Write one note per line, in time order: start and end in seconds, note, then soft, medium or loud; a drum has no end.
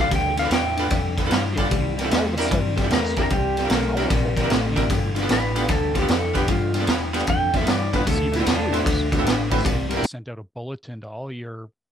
0.00 0.10 C2 medium
0.00 0.13 F5 medium
0.10 0.50 D2 medium
0.10 0.35 G2 medium
0.10 0.35 D3 medium
0.10 kick loud
0.10 snare soft
0.10 ride medium
0.15 0.39 G5 medium
0.37 0.49 G2 medium
0.37 0.50 D3 medium
0.37 0.42 A4 soft
0.37 0.42 D5 soft
0.37 0.52 F5 medium
0.37 snare soft
0.37 ride medium
0.45 0.52 D4 medium
0.45 0.52 F4 medium
0.45 0.52 A4 medium
0.45 0.52 B4 medium
0.50 0.90 E2 medium
0.50 0.74 G2 medium
0.50 0.75 E3 medium
0.50 1.68 G5 medium
0.50 snare loud
0.50 ride medium
0.77 0.88 G2 medium
0.77 0.88 D3 medium
0.77 0.85 D4 medium
0.77 0.85 F4 medium
0.77 0.85 A4 medium
0.77 0.85 B4 medium
0.77 snare soft
0.77 ride medium
0.89 1.30 F2 medium
0.89 1.14 G2 medium
0.89 1.14 D3 medium
0.89 kick loud
0.89 snare soft
0.89 ride medium
1.16 1.28 G2 medium
1.16 1.29 D3 medium
1.16 1.22 A4 soft
1.16 1.22 B4 medium
1.16 kick medium
1.16 snare soft
1.16 ride medium
1.26 1.54 G2 medium
1.26 1.32 D4 medium
1.26 1.33 F4 medium
1.26 1.33 A4 medium
1.26 1.32 B4 medium
1.30 1.70 G2 medium
1.30 1.54 E3 medium
1.30 snare loud
1.30 ride medium
1.55 1.69 G2 medium
1.55 1.69 D3 medium
1.55 1.65 D4 medium
1.55 1.65 F4 medium
1.55 1.65 A4 medium
1.55 1.65 D5 medium
1.55 kick medium
1.55 snare soft
1.55 ride medium
1.69 2.10 C2 medium
1.69 1.94 C3 medium
1.69 1.94 G3 medium
1.69 kick loud
1.69 ride medium
1.97 2.09 C3 medium
1.97 2.09 G3 medium
1.97 2.01 G4 soft
1.97 2.01 A#4 medium
1.97 snare soft
1.97 ride medium
2.04 2.11 D4 medium
2.04 2.11 E4 medium
2.04 2.11 G4 medium
2.04 2.11 A4 medium
2.11 2.50 E2 medium
2.11 2.35 C3 medium
2.11 2.35 A3 medium
2.11 snare loud
2.11 ride medium
2.37 2.49 C3 medium
2.37 2.49 G3 medium
2.37 2.44 D4 medium
2.37 2.44 E4 medium
2.37 2.45 G4 medium
2.37 2.45 A#4 loud
2.37 snare soft
2.37 ride medium
2.51 2.90 G2 medium
2.51 2.74 C3 medium
2.51 2.75 G3 loud
2.51 kick loud
2.51 ride medium
2.76 2.89 C3 medium
2.76 2.89 G3 medium
2.76 2.80 G4 soft
2.76 2.80 A4 medium
2.76 kick medium
2.76 snare soft
2.76 ride medium
2.84 2.91 D4 medium
2.84 2.91 E4 medium
2.84 2.91 G4 medium
2.84 2.91 A4 medium
2.90 3.30 E2 medium
2.90 3.14 C3 medium
2.90 3.14 A3 medium
2.90 3.18 A#4 medium
2.90 snare loud
2.90 ride medium
3.16 3.29 C3 medium
3.16 3.29 G3 medium
3.16 3.24 D4 medium
3.16 3.24 E4 medium
3.16 3.24 G4 medium
3.16 3.24 A#4 medium
3.16 3.31 A#4 medium
3.16 kick medium
3.16 snare soft
3.16 ride medium
3.30 3.69 C2 medium
3.30 3.55 C3 medium
3.30 3.55 G3 medium
3.30 3.70 G4 medium
3.30 kick loud
3.30 ride medium
3.57 3.70 C3 medium
3.57 3.70 G3 medium
3.57 3.61 G4 soft
3.57 3.61 A4 soft
3.57 snare soft
3.57 ride medium
3.65 3.71 D4 medium
3.65 3.71 E4 medium
3.65 3.71 G4 medium
3.65 3.71 A#4 medium
3.70 4.09 B1 medium
3.70 3.95 C3 medium
3.70 3.95 A3 medium
3.70 4.49 A#4 medium
3.70 snare loud
3.70 ride medium
3.97 4.10 C3 medium
3.97 4.10 G3 medium
3.97 4.03 D4 medium
3.97 4.04 E4 medium
3.97 4.03 G4 medium
3.97 4.04 A#4 medium
3.97 snare soft
3.97 ride medium
4.10 4.49 A#1 medium
4.10 4.34 C3 medium
4.10 4.35 G3 medium
4.10 kick loud
4.10 snare soft
4.10 ride medium
4.37 4.49 C3 medium
4.37 4.49 G3 medium
4.37 4.40 G4 medium
4.37 4.40 A#4 medium
4.37 kick medium
4.37 snare soft
4.37 ride medium
4.43 4.50 D4 medium
4.43 4.50 E4 medium
4.43 4.50 G4 medium
4.43 4.50 A#4 medium
4.50 4.89 A1 medium
4.50 4.74 C3 medium
4.50 4.74 A3 medium
4.50 snare loud
4.50 ride medium
4.76 4.89 C3 medium
4.76 4.89 G3 medium
4.76 4.83 D4 medium
4.76 4.83 E4 medium
4.76 4.83 G4 medium
4.76 4.83 A#4 medium
4.76 kick medium
4.76 snare soft
4.76 ride medium
4.90 5.28 G1 medium
4.90 5.13 G2 medium
4.90 5.13 D3 medium
4.90 kick loud
4.90 snare soft
4.90 ride medium
5.15 5.26 G2 medium
5.15 5.28 D3 medium
5.15 5.19 F4 soft
5.15 5.19 A4 medium
5.15 snare soft
5.15 ride medium
5.22 5.29 B3 medium
5.22 5.29 D4 medium
5.22 5.29 F4 medium
5.22 5.29 A4 medium
5.28 5.68 A1 medium
5.28 5.52 G2 medium
5.28 5.53 E3 medium
5.28 snare loud
5.28 ride medium
5.32 5.69 B4 medium
5.55 5.66 G2 medium
5.55 5.67 D3 medium
5.55 5.62 B3 medium
5.55 5.62 D4 medium
5.55 5.62 F4 medium
5.55 5.62 G4 medium
5.55 snare soft
5.55 ride medium
5.68 6.07 D2 medium
5.68 5.92 G2 medium
5.68 5.92 D3 medium
5.68 kick loud
5.68 snare soft
5.68 ride medium
5.72 5.96 A4 medium
5.94 6.07 G2 medium
5.94 6.07 D3 medium
5.94 5.98 F4 soft
5.94 5.98 A4 soft
5.94 kick medium
5.94 snare soft
5.94 ride medium
5.99 6.08 B3 medium
5.99 6.08 D4 medium
5.99 6.08 F4 medium
5.99 6.10 G4 medium
5.99 6.08 A4 medium
6.08 6.47 F2 medium
6.08 6.32 G2 medium
6.08 6.33 E3 medium
6.08 snare loud
6.08 ride medium
6.12 6.36 A4 medium
6.33 6.47 G2 medium
6.33 6.47 D3 medium
6.33 6.41 B3 medium
6.33 6.41 D4 medium
6.33 6.41 F4 medium
6.33 6.49 G4 medium
6.33 6.41 B4 medium
6.33 kick medium
6.33 snare soft
6.33 ride medium
6.48 6.86 G2 medium
6.48 6.72 G2 medium
6.48 6.72 D3 loud
6.48 6.88 F4 loud
6.48 kick loud
6.48 snare soft
6.48 ride medium
6.74 6.86 G2 medium
6.74 6.86 D3 medium
6.74 6.78 F4 soft
6.74 6.78 A4 soft
6.74 snare soft
6.74 ride medium
6.80 6.87 B3 medium
6.80 6.87 D4 medium
6.80 6.87 F4 medium
6.80 6.88 A4 medium
6.87 7.26 E2 medium
6.87 7.12 G2 medium
6.87 7.12 E3 medium
6.87 snare loud
6.87 ride medium
7.13 7.26 G2 medium
7.13 7.26 D3 medium
7.13 7.20 B3 medium
7.13 7.20 D4 medium
7.13 7.20 F4 medium
7.13 7.21 G4 medium
7.13 snare soft
7.13 ride medium
7.27 7.66 F2 medium
7.27 7.51 G2 medium
7.27 7.51 D3 medium
7.27 7.54 G5 loud
7.27 kick loud
7.27 ride medium
7.53 7.65 G2 medium
7.53 7.65 D3 medium
7.53 7.57 F4 soft
7.53 7.57 A4 soft
7.53 7.68 E5 medium
7.53 kick medium
7.53 snare soft
7.53 ride medium
7.61 7.67 B3 medium
7.61 7.67 D4 medium
7.61 7.68 F4 medium
7.61 7.68 A4 medium
7.66 7.90 G2 medium
7.66 8.05 G2 medium
7.66 7.90 E3 medium
7.66 snare loud
7.66 ride medium
7.71 7.94 D5 medium
7.92 8.05 G2 medium
7.92 8.05 D3 medium
7.92 8.00 B3 medium
7.92 8.00 D4 medium
7.92 8.00 F4 medium
7.92 8.00 B4 medium
7.92 8.07 B4 medium
7.92 kick medium
7.92 snare soft
7.92 ride medium
8.06 8.45 D2 medium
8.06 8.30 D3 medium
8.06 8.30 A3 medium
8.06 8.33 A4 medium
8.06 kick loud
8.06 snare soft
8.06 ride medium
8.32 8.42 D3 medium
8.32 8.44 A3 medium
8.32 8.36 F#4 soft
8.32 8.36 A4 soft
8.32 snare soft
8.32 ride medium
8.36 8.46 C4 medium
8.36 8.47 E4 medium
8.40 8.68 D3 medium
8.40 8.46 E4 medium
8.40 8.46 F#4 medium
8.40 8.47 B4 medium
8.44 8.85 E2 medium
8.44 8.68 B3 medium
8.44 snare loud
8.44 ride medium
8.50 8.73 D4 medium
8.70 8.82 D3 medium
8.70 8.83 A3 medium
8.70 8.79 C4 medium
8.70 8.79 E4 medium
8.70 8.79 F#4 medium
8.70 8.79 C5 medium
8.70 ride medium
8.75 9.51 D4 medium
8.75 snare soft
8.83 9.24 D2 medium
8.83 9.08 D3 medium
8.83 9.08 A3 medium
8.83 kick loud
8.83 ride medium
8.88 snare soft
9.11 9.22 D3 medium
9.11 9.23 A3 medium
9.11 9.15 F#4 soft
9.11 9.15 A4 soft
9.11 kick medium
9.11 snare soft
9.11 ride medium
9.19 9.25 C4 medium
9.19 9.25 E4 medium
9.19 9.25 F#4 medium
9.19 9.25 A4 medium
9.23 9.63 A1 medium
9.23 9.47 D3 medium
9.23 9.47 B3 medium
9.23 ride medium
9.28 snare loud
9.50 9.63 D3 medium
9.50 9.63 A3 medium
9.50 9.58 C4 medium
9.50 9.58 E4 medium
9.50 9.58 F#4 medium
9.50 9.58 B4 medium
9.50 kick medium
9.50 snare soft
9.50 ride medium
9.64 10.02 C2 medium
9.64 9.87 C3 medium
9.64 9.88 G3 medium
9.64 kick loud
9.64 snare soft
9.64 ride medium
9.89 10.02 C3 medium
9.89 10.02 G3 medium
9.89 9.93 G4 medium
9.89 9.94 A#4 medium
9.89 snare soft
9.89 ride medium
9.97 10.04 D4 medium
9.97 10.04 E4 medium
9.97 10.03 G4 medium
9.97 10.03 A#4 medium
10.03 10.06 B1 medium
10.03 10.06 C3 medium